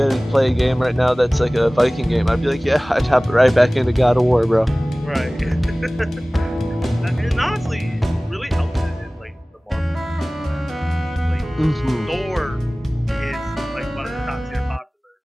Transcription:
Already playing: A2
0.10 E3 A3 B3 D4 A4, snare, ride, low conga
0.35 ride
0.48 high conga, low conga
0.59 B2 E3 A3 B3 D4 F#4, kick, ride
0.84 ride
0.96 low conga
1.08 ride
1.20 low conga
1.31 D3 E3 A3 B3 D4 A4, kick, ride, high conga, low conga
1.45 low conga
1.56 ride, low conga
1.68 low conga
1.79 E3 A3 B3 D4 F#4, snare, ride, low conga
2.03 E3, kick, ride, low conga
2.15 high conga, low conga
2.26 E3 A3 B3 D4 E4, kick, ride
2.51 ride
2.64 low conga
2.75 snare, ride, low conga
2.99 B2 E3 A3 B3 D4 F#4, kick, ride, high conga, low conga
3.24 A2, ride, low conga
3.46 E3 A3 B3 D4 E4, snare, ride, low conga
3.72 ride
3.84 high conga, low conga
3.95 B2 E3 A3 B3 D4 A4, kick, ride
4.19 ride
4.31 low conga
4.43 ride
4.55 low conga
4.67 D3 E3 A3 B3 D4 G#4, kick, ride, high conga, low conga
4.92 ride, low conga
5.14 E3 A3 B3 D4 A4, snare, ride, low conga
5.39 E3, kick, ride
5.51 high conga, low conga
5.63 E3 A3 B3 D4 E4, kick, ride
5.88 ride
5.99 low conga
6.12 ride
6.22 low conga
6.34 E3 A3 B3 D4 E4, kick, ride, high conga, low conga
6.58 A2, ride, low conga
6.82 A#2 E3 A3 B3 D4 A4, snare, ride, low conga
7.07 B2, ride
7.18 high conga, low conga
7.30 B2 E3 A3 B3 D4 F#4, kick, ride
7.56 ride
7.65 low conga
7.80 A2, ride
8.02 E2 B3 D4 E4, kick, snare, low conga
8.51 E2 B3 D4 E4, kick, snare, low conga
8.74 E2 B3 D4 E4, kick, snare, low conga
9.71 E2 D3 F#3 G#3 C#4 E4, kick, closed hi-hat
9.96 E4, closed hi-hat
10.08 E2
10.20 D3 F#3 G#3 C#4 D4 F#4, snare, closed hi-hat
10.33 muted fretless electric bass stroke
10.44 D2 C#4, snare, closed hi-hat
10.68 D3 F#3 G#3 B3 C#4 E4, closed hi-hat
10.81 E2
10.91 closed hi-hat
11.05 muted fretless electric bass stroke
11.16 E2 B3, kick, closed hi-hat
11.39 A#1 D3 F3 G#3, kick, closed hi-hat
11.43 G#3 A#3 E4
11.63 kick, closed hi-hat
11.78 A#1
11.87 D3 F3 G#3 A#3 E4, snare, closed hi-hat
12.03 muted fretless electric bass stroke
12.12 G#1, closed hi-hat
12.36 D3 F3 G#3 A#3 E4, kick, closed hi-hat
12.50 A#1
12.60 closed hi-hat
12.74 muted fretless electric bass stroke
12.84 A#1, kick, closed hi-hat
13.08 A1 C#3 G#3 A3 B3 C#4 E4, kick, closed hi-hat
13.32 E4, closed hi-hat
13.46 A1
13.56 C#3 G#3 A3 B3 D4 E4, snare, closed hi-hat
13.70 muted fretless electric bass stroke
13.80 G#1 C#4, closed hi-hat
14.04 C#3 G#3 A3 B3 F#4, closed hi-hat
14.18 A1
14.31 closed hi-hat
14.42 muted fretless electric bass stroke
14.52 C#2 B3, kick, closed hi-hat

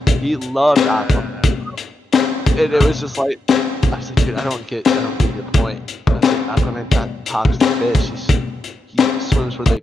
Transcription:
0.07 kick, closed hi-hat
0.41 closed hi-hat
0.76 snare, closed hi-hat
1.10 kick, closed hi-hat
1.44 kick, closed hi-hat
1.78 closed hi-hat
2.13 snare, closed hi-hat
2.46 kick, closed hi-hat
2.81 kick, closed hi-hat
3.15 closed hi-hat
3.48 snare, closed hi-hat
3.83 kick, closed hi-hat
4.17 kick, closed hi-hat
4.37 snare
4.51 closed hi-hat
4.85 snare, closed hi-hat
5.20 kick, closed hi-hat
5.54 kick, closed hi-hat
5.88 closed hi-hat
6.07 kick
6.22 snare, closed hi-hat
6.57 kick, closed hi-hat
6.91 kick, closed hi-hat
7.26 closed hi-hat
7.45 kick
7.60 snare, closed hi-hat
7.95 kick, closed hi-hat
8.29 kick, closed hi-hat
8.64 closed hi-hat
8.98 snare, closed hi-hat
9.32 kick, closed hi-hat
9.66 kick, closed hi-hat

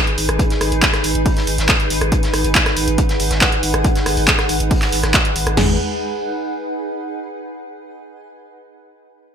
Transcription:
Already playing: D#4 G#4 B4 G#5
0.07 closed hi-hat
0.17 G#1, closed hi-hat, open hi-hat
0.29 G#1, cross-stick, closed hi-hat
0.39 kick, closed hi-hat
0.50 snare, closed hi-hat
0.61 G#1, cross-stick, closed hi-hat, open hi-hat
0.72 G#1, closed hi-hat
0.82 F#5, kick, snare, clap, closed hi-hat
0.94 cross-stick, snare, closed hi-hat
1.04 G#1, closed hi-hat, open hi-hat
1.15 G#1, closed hi-hat
1.26 kick, closed hi-hat, open hi-hat
1.37 snare, closed hi-hat
1.47 G#1, closed hi-hat, open hi-hat
1.58 G#1, snare, closed hi-hat
1.68 kick, snare, clap, closed hi-hat
1.80 closed hi-hat
1.90 G#1, closed hi-hat, open hi-hat
2.01 G#1, cross-stick, closed hi-hat
2.12 kick, closed hi-hat
2.23 snare, closed hi-hat
2.33 G#1, cross-stick, closed hi-hat, open hi-hat
2.45 G#1, closed hi-hat
2.55 kick, snare, clap, closed hi-hat
2.66 cross-stick, snare, closed hi-hat
2.76 G#1, closed hi-hat, open hi-hat
2.87 G#1, closed hi-hat
2.98 kick, closed hi-hat
3.09 snare, closed hi-hat
3.19 G#1, closed hi-hat, open hi-hat
3.31 G#1, snare, closed hi-hat
3.41 kick, snare, clap, closed hi-hat
3.52 closed hi-hat
3.63 G#1, closed hi-hat, open hi-hat
3.74 G#1, cross-stick, closed hi-hat
3.84 kick, closed hi-hat
3.96 snare, closed hi-hat
4.06 G#1, cross-stick, closed hi-hat, open hi-hat
4.17 G#1, closed hi-hat, open hi-hat
4.27 kick, snare, clap, closed hi-hat
4.39 cross-stick, snare, closed hi-hat
4.49 G#1, closed hi-hat, open hi-hat
4.60 G#1, closed hi-hat
4.71 kick, closed hi-hat, open hi-hat
4.82 snare, clap, closed hi-hat
4.92 G#1, closed hi-hat, open hi-hat
5.03 G#1, cross-stick, snare, closed hi-hat
5.14 kick, snare, clap, closed hi-hat
5.25 closed hi-hat
5.36 G#1, closed hi-hat, open hi-hat
5.47 G#1, cross-stick, closed hi-hat
5.57 G#1 G#3 D#4, snare, floor tom, crash
5.64 G#4
5.71 B4
5.77 G#5

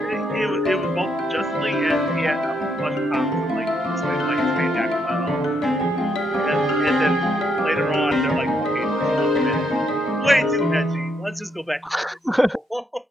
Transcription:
Already playing: C4 G#4 A#4 D5 D#6
0.12 G#3 C4 D#5 D6
0.30 D3 A#4 C5
0.48 D4 G#4 D#6
0.65 C4 D4 E4 C5 E5 C6
0.83 E3 C5 C6
1.01 C4 E4 G5
1.19 G4 E5 G6
1.37 G3 C4 G5 E6
1.55 D3 C5 D5
1.72 D4 G4 G6
1.90 C4 D4 E5 C6
2.07 E3 C5 C6
2.25 C4 E4 G5
2.43 G4 E5 G6
2.61 G3 C4 G5 E6
2.78 D3 C5 D5
2.96 D4 G4 G6
3.14 C4 F4 C5 E5 A5
3.32 E3 A4 A5
3.49 A3 E4 F5
3.67 F4 E5 E6
3.85 F3 C4 F5 D6
4.03 D3 A4 D5
4.20 D4 A4 E6
4.38 C4 E5 A5
4.56 E3 A4 A5
4.74 A3 E4 F5
4.92 F4 E5 E6
5.09 F3 C4 F5 D6
5.27 D3 A4 D5
5.44 D4 A4 E6
5.62 C4 G#4 D5 G5 G#5
5.80 F3 G#4 G5
5.98 G#3 F4 F5 G5
6.16 G4 D5 F6
6.34 G3 C4 F5 D6
6.52 D3 G#4 C5
6.69 D4 G4 F6
6.87 C4 D5 G#5
7.05 F3 G#4 G5
7.22 G#3 F4 F5 G5
7.40 G4 D5 F6
7.58 G3 C4 F5 D6
7.76 D3 G#4 C5
7.94 D4 G4 F6
8.11 C4 A#4 C5 D5 A#5
8.29 D#3 A#4 G#5
8.47 A#3 D#4 D#5 G#5
8.65 G#4 D5 D#6
8.82 G#3 C4 D#5 D6
9.00 D3 A#4 C5 D#5
9.18 D4 G#4 D#6
9.35 C4 D5 A#5
9.53 D#3 A#4 G#5
9.70 A#3 D#4 D#5 G#5
9.88 G#4 D5 D#6
10.06 G#3 C4 D#5 D6
10.24 D3 A#4 C5 D#5
10.41 D4 G#4 D#6
10.59 E3 E4 D5 C6

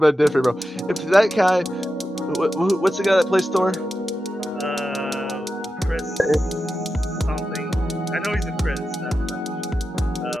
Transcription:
0.24 F#3 B3 C#4 D#4 A#4 C#5, closed hi-hat
0.29 D#4 A#4
0.44 closed hi-hat
0.62 closed hi-hat
0.76 F#3 B3 C#4, closed hi-hat
0.81 D#4 A#4
0.96 closed hi-hat
1.14 closed hi-hat
1.31 closed hi-hat
1.48 closed hi-hat
1.63 F#3 B3 C#4, closed hi-hat
1.68 D#4 A#4
1.83 closed hi-hat
2.00 closed hi-hat
2.15 F#3 B3 C#4, closed hi-hat
2.20 D#4 A#4
2.35 closed hi-hat
2.52 closed hi-hat
2.70 closed hi-hat
2.87 closed hi-hat
3.01 G#3 B3 D#4 G#4 F#5, closed hi-hat
3.06 F#4 A#4
3.22 closed hi-hat
3.39 closed hi-hat
3.53 G#3 B3 D#4, closed hi-hat
3.58 F#4 A#4
3.74 closed hi-hat
3.91 closed hi-hat
4.08 closed hi-hat
4.26 closed hi-hat
4.40 G#3 B3 D#4, closed hi-hat
4.45 F#4 A#4
4.60 closed hi-hat
4.78 closed hi-hat
4.92 G#3 B3 D#4, closed hi-hat
4.97 F#4 A#4
5.12 closed hi-hat
5.30 closed hi-hat
5.47 closed hi-hat
5.64 E3 G#3 D#5, closed hi-hat
5.78 F#3 B3 D#4, kick, closed hi-hat
5.84 E4 G#4
5.99 closed hi-hat
6.16 closed hi-hat
6.31 F#3 B3 D#4, kick, closed hi-hat
6.36 E4 G#4
6.51 closed hi-hat
6.69 closed hi-hat
6.86 closed hi-hat
6.95 kick
7.03 closed hi-hat
7.18 F#3 B3 D#4, kick, closed hi-hat
7.23 E4 G#4
7.38 closed hi-hat
7.55 closed hi-hat
7.69 F#3 B3 D#4, kick, closed hi-hat
7.74 E4 G#4
7.90 closed hi-hat
8.07 closed hi-hat
8.25 closed hi-hat
8.34 kick
8.42 closed hi-hat
8.56 F#3 A#3 C#4 A#4, kick, closed hi-hat
8.61 E4 G#4
8.77 closed hi-hat
8.94 closed hi-hat
9.08 F#3 A#3 C#4, kick, closed hi-hat
9.13 E4 G#4
9.29 closed hi-hat
9.46 closed hi-hat
9.63 closed hi-hat
9.72 kick
9.81 closed hi-hat
9.95 F#3 A#3 C#4, kick, closed hi-hat
10.00 E4 G#4
10.15 closed hi-hat
10.33 closed hi-hat

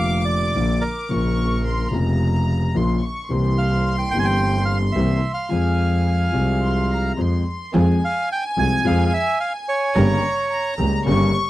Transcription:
Already playing: F1 F2 D3 F3 A#3 F4 F5 D6
0.25 D5
0.55 A#1 A#2 D3 F3 A#3 F4
0.81 A#4
1.09 A#1 A#2 C#3 F3 A#3 F4 C#6
1.65 C6
1.90 F1 F2 C#3 F3 A#3 F4 A#5
2.75 A#1 A#2 C#3 F3 A#3 F4 C6
3.02 C#6
3.29 C2 C3 E3 A#3 C4 C6
3.33 G4
3.58 F5
3.98 G5
4.11 G1 G2 E3 A#3 C4 G5
4.16 G4 G#5
4.25 G5
4.65 F5
4.92 C2 C3 E3 A#3 E5
4.96 C2 C4 G4
5.34 F5
5.50 F2 F3 G#3 C4 G#4 G#5
6.06 G#5
6.32 C2 C3 F3 G#3 C4 G#4
6.63 C6
6.92 A#5
7.17 F2 F3 G#3 C4 G#4 C6
7.74 F2 F3 G#3 C4 F4 G#4 G#5
8.05 F5
8.32 G5
8.57 C2 C3 F3 G#3 C4 F4 G#4 G#5
8.84 F2 F3 G#3 C4 F4 G#4 F5
9.06 F5
9.14 E5
9.40 F5
9.68 C#5
9.95 G1 G2 C#3 G3 A#3 C#4 G4 A#4 A#5
10.49 A#5
10.78 C#2 C#3 G3 A#3 C#4 G4 A#4
11.05 G1 G2 C#3 G3 A#3 C#4 G4 A#4 C#6

